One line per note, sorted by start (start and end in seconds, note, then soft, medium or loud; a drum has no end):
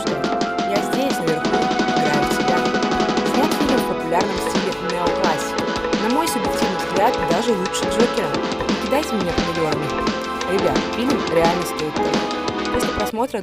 0.00 0.34 F2 medium
0.00 0.04 F3 medium
0.00 0.05 A3 medium
0.00 0.07 C4 medium
0.00 0.72 C4 medium
0.00 0.77 E4 medium
0.00 0.78 F4 loud
0.00 0.09 G4 loud
0.00 0.77 A4 loud
0.00 0.72 G5 medium
0.00 0.72 E6 medium
0.04 0.72 E3 medium
0.04 0.73 F3 medium
0.04 0.74 A3 medium
0.04 0.74 C4 medium
0.04 0.41 F5 loud
0.04 snare medium
0.04 closed hi-hat medium
0.09 0.76 G4 loud
0.24 snare medium
0.24 closed hi-hat medium
0.32 0.74 D2 medium
0.32 high bongo medium
0.41 0.77 F5 loud
0.41 snare medium
0.41 closed hi-hat medium
0.58 snare medium
0.58 closed hi-hat medium
0.58 high bongo medium
0.73 1.43 C#2 medium
0.73 1.41 E3 medium
0.73 1.42 G#3 medium
0.73 1.43 B3 medium
0.73 1.44 E4 medium
0.73 4.17 B4 medium
0.73 4.17 E5 medium
0.73 4.17 F#5 medium
0.73 3.86 F#5 loud
0.73 4.17 D#6 medium
0.73 snare medium
0.73 closed hi-hat medium
0.78 1.45 F#4 loud
0.93 snare medium
0.93 closed hi-hat medium
0.93 high bongo medium
1.02 closed hi-hat soft
1.10 snare medium
1.10 closed hi-hat medium
1.19 high bongo medium
1.27 snare medium
1.27 closed hi-hat medium
1.42 2.15 C#2 loud
1.42 1.75 E3 loud
1.42 1.76 G#3 medium
1.42 1.78 B3 medium
1.42 1.78 E4 medium
1.42 snare medium
1.42 closed hi-hat medium
1.47 1.79 F#4 loud
1.53 snare medium
1.53 high bongo medium
1.62 snare medium
1.62 closed hi-hat medium
1.71 snare medium
1.77 2.10 E3 medium
1.77 2.11 G#3 medium
1.77 2.12 B3 medium
1.77 2.13 E4 medium
1.77 snare medium
1.77 closed hi-hat medium
1.77 high bongo soft
1.82 2.14 F#4 loud
1.88 snare medium
1.96 snare loud
1.96 closed hi-hat medium
2.05 snare medium
2.11 3.10 E2 medium
2.11 2.44 E3 loud
2.11 2.45 G#3 medium
2.11 2.47 B3 loud
2.11 2.47 E4 medium
2.11 snare loud
2.11 closed hi-hat medium
2.11 high bongo medium
2.16 2.48 F#4 loud
2.22 snare medium
2.31 snare loud
2.31 closed hi-hat medium
2.40 snare medium
2.40 closed hi-hat soft
2.40 high bongo medium
2.46 2.79 E3 loud
2.46 2.80 G#3 medium
2.46 2.81 B3 medium
2.46 2.82 E4 medium
2.46 snare loud
2.46 closed hi-hat loud
2.51 2.83 F#4 loud
2.57 snare medium
2.65 snare loud
2.65 closed hi-hat medium
2.74 snare medium
2.74 high bongo medium
2.80 2.96 E3 loud
2.80 2.97 G#3 medium
2.80 2.98 B3 medium
2.80 2.99 E4 medium
2.80 snare loud
2.80 closed hi-hat loud
2.85 3.00 F#4 loud
2.91 snare medium
2.91 closed hi-hat soft
2.97 3.13 E3 loud
2.97 3.14 G#3 medium
2.97 3.16 B3 medium
2.97 3.16 E4 medium
2.97 snare loud
2.97 closed hi-hat medium
2.97 high bongo soft
3.02 3.17 F#4 loud
3.09 snare medium
3.15 3.30 E3 loud
3.15 3.32 G#3 medium
3.15 3.33 B3 medium
3.15 3.34 E4 medium
3.15 snare loud
3.15 closed hi-hat loud
3.20 3.34 F#4 loud
3.26 snare medium
3.32 3.48 E3 loud
3.32 3.49 G#3 medium
3.32 3.50 B3 loud
3.32 3.51 E4 medium
3.32 snare loud
3.32 closed hi-hat medium
3.32 high bongo medium
3.37 3.52 F#4 loud
3.43 snare medium
3.49 3.65 E3 loud
3.49 3.66 G#3 loud
3.49 3.67 B3 loud
3.49 3.68 E4 loud
3.49 snare loud
3.49 closed hi-hat loud
3.54 3.69 F#4 loud
3.60 snare medium
3.60 high bongo soft
3.66 3.84 E3 loud
3.66 3.84 G#3 medium
3.66 3.85 B3 medium
3.66 3.85 E4 medium
3.66 snare loud
3.66 closed hi-hat medium
3.71 3.86 F#4 loud
3.78 snare loud
3.78 closed hi-hat soft
4.18 4.91 F#1 loud
4.18 5.03 A3 loud
4.18 5.04 C#4 medium
4.18 5.05 E4 medium
4.18 5.05 G#4 medium
4.18 8.30 B4 medium
4.18 8.30 G#5 medium
4.18 11.75 E6 medium
4.18 kick loud
4.18 closed hi-hat loud
4.18 ride medium
4.18 crash loud
4.23 5.06 B4 loud
4.30 snare soft
4.38 closed hi-hat medium
4.38 ride medium
4.47 cross-stick soft
4.55 snare loud
4.55 closed hi-hat medium
4.55 ride medium
4.72 closed hi-hat medium
4.72 ride medium
4.90 5.86 A1 medium
4.90 cross-stick soft
4.90 closed hi-hat loud
4.90 ride medium
5.04 5.54 A3 loud
5.04 5.56 C#4 medium
5.04 5.57 E4 medium
5.04 5.57 G#4 medium
5.04 kick loud
5.04 snare medium
5.04 closed hi-hat medium
5.04 ride medium
5.09 5.58 C#5 loud
5.16 closed hi-hat soft
5.24 snare loud
5.24 closed hi-hat loud
5.24 ride medium
5.41 closed hi-hat medium
5.41 ride medium
5.56 6.41 A3 loud
5.56 6.42 C#4 medium
5.56 6.43 E4 medium
5.56 6.43 G#4 medium
5.56 kick loud
5.56 closed hi-hat medium
5.56 ride medium
5.61 6.44 B4 loud
5.67 snare soft
5.76 kick medium
5.76 closed hi-hat medium
5.76 ride medium
5.84 6.27 F#1 medium
5.84 cross-stick soft
5.84 ride soft
5.93 snare loud
5.93 closed hi-hat medium
5.93 ride medium
6.02 snare soft
6.10 closed hi-hat medium
6.10 ride medium
6.27 6.95 G#1 medium
6.27 closed hi-hat medium
6.27 ride medium
6.42 6.92 A3 loud
6.42 6.94 C#4 medium
6.42 6.94 E4 medium
6.42 6.95 G#4 medium
6.42 kick loud
6.42 closed hi-hat medium
6.42 ride medium
6.47 6.96 C#5 loud
6.53 snare soft
6.53 closed hi-hat soft
6.62 snare loud
6.62 closed hi-hat loud
6.62 ride medium
6.79 snare soft
6.79 closed hi-hat medium
6.79 ride medium
6.94 7.67 F#1 loud
6.94 7.79 A3 loud
6.94 7.80 C#4 medium
6.94 7.81 E4 medium
6.94 7.81 G#4 medium
6.94 kick loud
6.94 closed hi-hat medium
6.94 ride medium
6.99 7.82 B4 loud
7.05 snare soft
7.14 closed hi-hat medium
7.14 ride medium
7.23 cross-stick soft
7.30 snare loud
7.30 closed hi-hat medium
7.30 ride medium
7.48 closed hi-hat medium
7.48 ride medium
7.65 8.36 A1 medium
7.65 cross-stick soft
7.65 closed hi-hat medium
7.65 ride medium
7.80 8.31 A3 loud
7.80 8.32 C#4 medium
7.80 8.32 E4 medium
7.80 8.33 G#4 medium
7.80 kick loud
7.80 snare medium
7.80 closed hi-hat medium
7.80 ride medium
7.85 8.34 C#5 loud
7.91 closed hi-hat soft
8.00 snare loud
8.00 closed hi-hat medium
8.00 ride medium
8.17 closed hi-hat medium
8.17 ride medium
8.32 8.59 D2 medium
8.32 9.17 F3 medium
8.32 9.18 A3 medium
8.32 9.19 C4 medium
8.32 9.19 E4 medium
8.32 11.76 C5 medium
8.32 11.76 G5 medium
8.32 kick loud
8.32 closed hi-hat medium
8.32 ride medium
8.37 9.20 G4 loud
8.43 snare soft
8.52 kick medium
8.52 closed hi-hat medium
8.52 ride medium
8.60 9.22 D2 medium
8.60 cross-stick soft
8.60 ride soft
8.69 snare loud
8.69 closed hi-hat medium
8.69 ride medium
8.78 snare soft
8.86 closed hi-hat medium
8.86 ride medium
8.95 cross-stick medium
9.02 closed hi-hat medium
9.02 ride medium
9.21 9.62 F2 loud
9.21 kick loud
9.21 closed hi-hat medium
9.21 ride medium
9.29 snare soft
9.29 closed hi-hat soft
9.38 snare loud
9.38 closed hi-hat medium
9.38 ride medium
9.55 snare soft
9.55 closed hi-hat medium
9.55 ride medium
9.70 10.43 D2 loud
9.70 10.54 F3 medium
9.70 10.56 A3 medium
9.70 10.57 C4 medium
9.70 10.57 E4 medium
9.70 kick loud
9.70 closed hi-hat medium
9.70 ride medium
9.75 10.58 G4 loud
9.81 snare soft
9.90 closed hi-hat medium
9.90 ride medium
9.98 cross-stick soft
10.07 snare loud
10.07 closed hi-hat medium
10.07 ride medium
10.24 closed hi-hat medium
10.24 ride medium
10.41 11.38 F2 medium
10.41 cross-stick soft
10.41 closed hi-hat medium
10.41 ride medium
10.56 11.06 F3 medium
10.56 11.07 A3 medium
10.56 11.08 C4 medium
10.56 11.09 E4 medium
10.56 kick loud
10.56 snare medium
10.56 closed hi-hat medium
10.56 ride medium
10.61 11.09 A4 loud
10.67 closed hi-hat soft
10.75 snare loud
10.75 closed hi-hat medium
10.75 ride medium
10.93 closed hi-hat medium
10.93 ride medium
11.08 11.77 F3 loud
11.08 11.78 A3 medium
11.08 11.78 C4 medium
11.08 11.79 E4 medium
11.08 kick loud
11.08 closed hi-hat medium
11.08 ride medium
11.13 11.79 G4 loud
11.19 snare soft
11.27 kick medium
11.27 closed hi-hat medium
11.27 ride medium
11.36 11.79 D2 medium
11.36 cross-stick soft
11.36 ride soft
11.44 snare loud
11.44 closed hi-hat medium
11.44 ride medium
11.54 snare soft
11.62 closed hi-hat medium
11.62 ride medium
11.79 12.47 C#2 medium
11.79 13.10 B4 medium
11.79 13.10 F#5 medium
11.79 13.10 D#6 medium
11.79 closed hi-hat medium
11.79 ride medium
11.94 12.45 G#3 medium
11.94 12.46 B3 medium
11.94 12.47 D#4 medium
11.94 12.45 E4 loud
11.94 kick loud
11.94 closed hi-hat medium
11.94 ride medium
11.99 12.47 G#4 loud
12.05 snare soft
12.05 closed hi-hat soft
12.14 snare loud
12.14 closed hi-hat medium
12.14 ride medium
12.31 snare soft
12.31 closed hi-hat medium
12.31 ride medium
12.46 13.10 C#2 loud
12.46 13.10 E3 medium
12.46 13.10 G#3 medium
12.46 13.10 B3 medium
12.46 13.10 D#4 medium
12.46 kick loud
12.46 closed hi-hat loud
12.46 ride medium
12.51 13.10 F#4 loud
12.57 snare soft
12.65 closed hi-hat medium
12.65 ride medium
12.74 cross-stick soft
12.83 snare loud
12.83 closed hi-hat medium
12.83 ride medium
13.00 closed hi-hat medium
13.00 ride medium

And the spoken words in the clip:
ждать. Я здесь, наверху, играю в тебя. Снят фильм в популярном стиле неоклассики. На мой субъективный взгляд, даже лучше Джокера. Не кидайте меня помидорами. Ребят, фильм реально стоит того. После просмотра